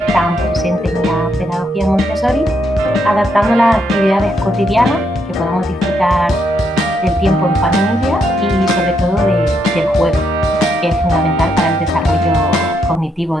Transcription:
0.08 G1 G3 A3 C4 G4 A4 F5, snare, closed hi-hat
0.38 C#2 A3 F4 G4 C5 D#5, kick, snare, closed hi-hat
0.47 D2
0.56 D#2 D#3 A#3 D#4 G4 D#5, kick, closed hi-hat
0.78 A4
0.86 C2 A#4, kick, closed hi-hat
0.94 A#3 D#4 G4 D#5, closed hi-hat
1.04 A#1 D#4 G4 A#4 D#5, snare, closed hi-hat
1.34 D#3, kick, closed hi-hat
1.52 closed hi-hat
1.81 D#2 D#5, closed hi-hat
1.98 D#2 D#4 G4 A#4 D#5, snare, closed hi-hat
2.02 D5
2.27 B1 A#3 D#4 G4 D#5, kick, snare, closed hi-hat
2.32 D#5
2.46 C2 C3 C4 D#4 G4 D#5, kick, closed hi-hat
2.50 D#5
2.62 snare
2.77 A3 D4 F4 A4, kick, closed hi-hat
2.81 A1 C4 D#4 G4 C5 D#5
2.88 D5
2.94 G1 G3 C4 D#4 G4 C5 D#5, snare, closed hi-hat
3.23 C3 F3 A#3 D4 F4, kick, closed hi-hat
3.28 D#5
3.42 F3 G3 C4 F4 C5, kick, closed hi-hat
3.72 C2, kick, closed hi-hat
3.90 D2 G3 C4 D#4 G4 C5 D5 D#5, snare, closed hi-hat
4.08 D#5
4.18 G#1 C4 D#4 G4 D#5, kick, snare, open hi-hat
4.23 F5
4.30 A1
4.37 A#1 A#2 C4 F4 A#4 D5, kick, closed hi-hat
4.53 snare
4.67 kick, closed hi-hat
4.76 A#1 C4 F4 A#4 D5, snare
4.86 F2 C4 F4 A#4 D5, snare, closed hi-hat
5.16 A#2, kick, closed hi-hat
5.34 D#2 D#3 A#3 F4 G4 D#5, closed hi-hat
5.63 D#2 A5, closed hi-hat
5.81 D2 A#3 F4 G4 D5 D#5 G5, snare, closed hi-hat
6.11 D#2 F5, kick, snare, closed hi-hat
6.29 D#2 D#3 G3 A#3 D#4 G4 D#5, kick, closed hi-hat, tambourine
6.33 D#5
6.59 kick, closed hi-hat, tambourine
6.77 D#4 G4 A#4 D#5, snare, clap, closed hi-hat, tambourine
6.81 F5
7.07 F2, kick, closed hi-hat, tambourine
7.16 D#2
7.25 D#3 G3 C4 D#4 G4 D#5 G5, kick, closed hi-hat
7.55 G1, kick, closed hi-hat, tambourine
7.72 G2 D#4 G4 C5 D#5, snare, clap, closed hi-hat, tambourine
8.02 E2 C4 D#4 G4 D#5, snare, closed hi-hat, tambourine
8.16 G5
8.21 F2 F3 A3 C4 F4 B4 F5, kick, closed hi-hat, tambourine
8.28 C5
8.36 snare
8.49 kick, closed hi-hat, tambourine
8.60 snare
8.68 C2 F4 A4 C5 F5, snare, clap, closed hi-hat, tambourine
8.98 F3, kick, closed hi-hat, tambourine
9.16 A#1 A#2 A3 A#3 D4 F4 A4 D5, kick, closed hi-hat
9.46 D2, closed hi-hat, tambourine
9.55 A1
9.65 C#2 F4 A#4 D5 F5, snare, clap, closed hi-hat, tambourine
9.94 D2 A#3 D4 F4 D5, kick, snare, closed hi-hat, tambourine
10.13 D#2 D#3 G3 A#3 D#4 G4 D#5, kick, closed hi-hat, tambourine
10.43 kick, closed hi-hat, tambourine
10.53 snare
10.61 D#4 G4 A#4 D#5 F5, snare, clap, closed hi-hat, tambourine
10.91 F2, kick, closed hi-hat, tambourine
11.01 D#2
11.09 D#2 D#3 A#3 C4 D#4 G4 A#4 D#5 G5, kick, closed hi-hat, tambourine
11.39 G1, kick, closed hi-hat, tambourine
11.57 D#4 G4 C5 D#5, snare, clap, closed hi-hat, tambourine
11.86 E2 C4 D#4 G4 D#5, closed hi-hat, tambourine
12.05 F2 A3 C4 F4 A4 F5, kick, closed hi-hat, tambourine
12.20 snare
12.34 kick, closed hi-hat, tambourine
12.53 F4 A4 C5 F5, snare, clap, closed hi-hat, tambourine
12.83 C2, kick, closed hi-hat
12.91 F2

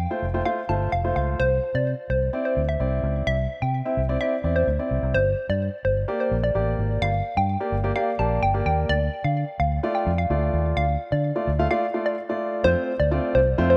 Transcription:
Already playing: G5
0.10 A3 F4 C5
0.22 F1
0.34 A3 F4 C5
0.46 A3 F4 C5 F5
0.69 G1 A3 F4 C5 A5
0.92 F1 F5
1.04 A3 F4 C5
1.16 C#2 F5
1.40 C2 C5
1.75 C3 D5
2.10 C2 C5
2.33 C4 E4 D5
2.45 C5
2.57 D2
2.69 E5
2.80 C2 C4 E4 D5
3.03 C#2
3.27 C2 E5
3.62 C3 G5
3.85 C4 E4 E5
3.97 C2
4.09 C4 E4 D5
4.20 C4 E4 D5 E5
4.44 E2 C4 E4 D5
4.56 C5
4.67 D2
4.79 C4 E4 D5
4.91 C2
5.03 C2
5.14 G1 C5
5.49 G2 D5
5.85 G1 C5
6.08 A#3 G4 D5
6.20 C5
6.31 A#1
6.44 D5
6.55 A1 A#3 G4 D5
6.79 G#1
7.02 G1 F5
7.37 G2 G5
7.60 A#3 G4 D5
7.72 G1
7.84 A#3 G4 D5
7.96 A#3 G4 D5 F5
8.19 A#1 A#3 G4 D5 A5
8.43 G1 G5
8.54 A#3 G4 D5
8.66 D#2 G5
8.89 D2 D5
9.24 D3 F5
9.60 D2 F5
9.83 A3 F4 D5
9.95 G5
10.07 F2
10.18 F5
10.30 D2 A3 F4 D5
10.53 D#2
10.77 D2 F5
11.12 D3 D5
11.35 A3 F4 D5
11.47 D2
11.59 A3 F4 F5
11.71 A3 F4 D5 F5
11.94 A3 F4 D5
12.06 D5
12.29 A3 F4 D5
12.64 F2 A3 C4 F4 C5
13.00 D2 D5
13.11 A3 C4 F4 D5
13.35 C2 C5
13.58 F2 A3 C4 F4 C5
13.70 C5

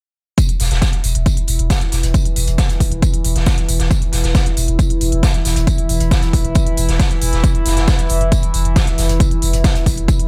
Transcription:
0.38 E3 E4, kick, closed hi-hat, tambourine
0.49 closed hi-hat
0.60 E1, snare, open hi-hat, tambourine
0.71 E1, snare, closed hi-hat
0.81 kick, snare, closed hi-hat, tambourine
0.93 closed hi-hat
1.04 E1, open hi-hat, tambourine
1.15 E1, closed hi-hat
1.26 kick, closed hi-hat, tambourine
1.37 closed hi-hat
1.48 E1, open hi-hat, tambourine
1.59 E1, closed hi-hat
1.70 kick, snare, closed hi-hat, tambourine
1.81 closed hi-hat
1.92 E1, snare, open hi-hat, tambourine
2.03 E1, closed hi-hat
2.14 kick, closed hi-hat, tambourine
2.25 closed hi-hat
2.36 E1, open hi-hat, tambourine
2.47 E1, closed hi-hat
2.58 kick, snare, closed hi-hat, tambourine
2.70 closed hi-hat
2.80 E1, kick, open hi-hat, tambourine
2.92 E1, closed hi-hat
3.02 kick, closed hi-hat, tambourine
3.14 closed hi-hat
3.25 E1, open hi-hat, tambourine
3.36 E1, snare, closed hi-hat
3.46 kick, snare, closed hi-hat, tambourine
3.58 closed hi-hat
3.69 E1, open hi-hat, tambourine
3.79 E1, snare, closed hi-hat
3.91 kick, closed hi-hat, tambourine
4.02 closed hi-hat
4.12 E1, snare, open hi-hat, tambourine
4.24 E1, snare, closed hi-hat
4.35 kick, snare, closed hi-hat, tambourine
4.46 closed hi-hat
4.57 E1, open hi-hat, tambourine
4.68 E1, closed hi-hat
4.79 kick, closed hi-hat, tambourine
4.90 closed hi-hat
5.01 E1, open hi-hat, tambourine
5.12 E1, closed hi-hat
5.23 kick, snare, closed hi-hat, tambourine
5.34 closed hi-hat
5.45 E1, snare, open hi-hat, tambourine
5.56 E1, closed hi-hat
5.67 kick, closed hi-hat, tambourine
5.78 closed hi-hat
5.89 E1, open hi-hat, tambourine
6.00 E1, closed hi-hat
6.11 kick, snare, closed hi-hat, tambourine
6.22 closed hi-hat
6.33 E1, kick, open hi-hat, tambourine
6.45 E1, closed hi-hat
6.55 kick, closed hi-hat, tambourine
6.67 closed hi-hat
6.77 E1, open hi-hat, tambourine
6.89 E1, snare, closed hi-hat
6.99 kick, snare, closed hi-hat, tambourine
7.11 closed hi-hat
7.22 E1, open hi-hat, tambourine
7.33 E1, snare, closed hi-hat
7.44 kick, closed hi-hat, tambourine
7.55 closed hi-hat
7.66 F1, snare, open hi-hat, tambourine
7.77 F1, snare, closed hi-hat
7.88 kick, snare, closed hi-hat, tambourine
7.99 closed hi-hat
8.09 F1, open hi-hat, tambourine
8.21 F1, closed hi-hat
8.32 kick, closed hi-hat, tambourine
8.43 closed hi-hat
8.54 F1, open hi-hat, tambourine
8.65 F1, closed hi-hat
8.76 kick, snare, closed hi-hat, tambourine
8.87 closed hi-hat
8.98 F1, snare, open hi-hat, tambourine
9.09 F1, closed hi-hat
9.20 kick, closed hi-hat, tambourine
9.31 closed hi-hat
9.42 F1, open hi-hat, tambourine
9.53 F1, closed hi-hat
9.64 kick, snare, closed hi-hat, tambourine
9.75 closed hi-hat
9.86 F1, kick, open hi-hat, tambourine
9.97 F1, closed hi-hat
10.08 kick, closed hi-hat, tambourine
10.19 closed hi-hat

